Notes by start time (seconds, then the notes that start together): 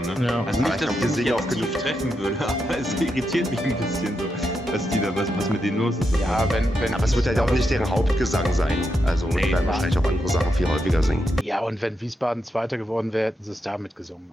Already playing: D#3 C4 G4 D5
0.04 djembe tone, cabasa
0.16 kick, mid tom, muted conga, cabasa
0.29 G4, cross-stick, djembe tone, cabasa
0.53 F5, mid tom, muted conga, djembe tone, djembe bass, cabasa
0.64 D5, kick, cross-stick, high conga, cabasa
0.77 djembe slap, djembe tone, cabasa
0.89 D4, mid tom, low conga
1.01 cross-stick, djembe slap, muted conga, high conga, djembe tone, cabasa
1.14 kick, mid tom, cabasa
1.27 A#4, djembe tone, cabasa
1.38 cross-stick, djembe slap, muted conga, low conga
1.51 kick, mid tom, djembe tone, cabasa
1.62 G4, kick, cabasa
1.75 D5, cross-stick, djembe slap, muted conga, djembe tone, cabasa
1.87 mid tom, high conga
1.99 mid tom, djembe tone, cabasa
2.11 F3 A4, kick, mid tom, muted conga, cabasa
2.24 G4, djembe tone, cabasa
2.35 mid tom
2.48 F5, mid tom, muted conga, djembe tone, djembe bass, cabasa
2.59 D5, kick, mid tom, high conga, cabasa
2.72 djembe slap, djembe tone, cabasa
2.84 D4, mid tom, low conga
2.97 djembe slap, muted conga, djembe tone, cabasa
3.08 kick, mid tom, djembe bass, cabasa
3.21 G4, djembe tone, cabasa
3.32 mid tom, djembe slap, muted conga, low conga
3.45 F5, kick, djembe tone, cabasa
3.57 D5, kick, mid tom, high conga, cabasa
3.69 djembe slap, muted conga, djembe tone, cabasa
3.82 D4, mid tom
3.94 djembe tone, cabasa
4.06 kick, mid tom, muted conga, cabasa
4.18 G4, mid tom, djembe tone, cabasa
4.30 mid tom
4.43 F5, mid tom, muted conga, djembe tone, djembe bass, cabasa
4.55 kick, mid tom, high conga, cabasa
4.67 G4, mid tom, djembe slap, djembe tone, cabasa
4.79 mid tom, low conga
4.91 F5, mid tom, djembe slap, muted conga, djembe tone, high conga, cabasa
5.04 kick, mid tom, cabasa
5.10 mid tom
5.16 G4, mid tom, djembe tone, cabasa
5.23 mid tom
5.27 mid tom, djembe slap, muted conga, low conga
5.35 mid tom
5.40 G4, kick, mid tom, djembe tone, cabasa
5.47 mid tom
6.01 C2 D#3 C4 D4 G4, kick, crash, cabasa
6.14 G4, cross-stick, cabasa
6.38 C2 F5, mid tom, cabasa
6.50 D5, kick, cross-stick, cabasa
6.63 cabasa
6.75 C2 D4
6.87 cabasa
6.99 kick, cabasa
7.12 A#1 A#4, cabasa
7.24 mid tom
7.35 C2, kick, cabasa
7.48 G4, kick, cross-stick, cabasa
7.61 C2 D5, cabasa
7.72 mid tom
7.85 cabasa
7.96 C2, kick, cabasa
8.09 G4, cross-stick, cabasa
8.34 C2 F5, mid tom, cabasa
8.45 D5, kick, cross-stick, cabasa
8.59 cabasa
8.70 C2 D4
8.83 cabasa
8.94 kick, mid tom, cabasa
9.07 A#1 A#4, cabasa
9.31 C2, kick, cabasa
9.43 G4, kick, cross-stick, cabasa
9.55 C2 D5, cabasa
9.79 mid tom, cabasa
9.92 D2 D3 A3 F4, kick, cabasa
10.04 G4, cross-stick, cabasa
10.29 D2 F5, mid tom, cabasa
10.41 D5, kick, cross-stick, cabasa
10.53 cabasa
10.65 D2 D4
10.78 cabasa
10.90 kick, cabasa
11.02 C2 A4, cabasa
11.14 mid tom
11.27 D2, kick, cabasa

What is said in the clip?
Ne? Ja. Also nicht, dass glaub, es mich jetzt auch genug treffen würde, aber es irritiert mich ein bisschen so, was die da, was, was mit denen los ist. Ja, wenn, wenn aber es wird halt auch nicht deren Hauptgesang sein. Also nee, die werden wahrscheinlich auch andere Sachen viel häufiger singen. Ja, und wenn Wiesbaden Zweiter geworden wäre, hätten sie es damit gesungen.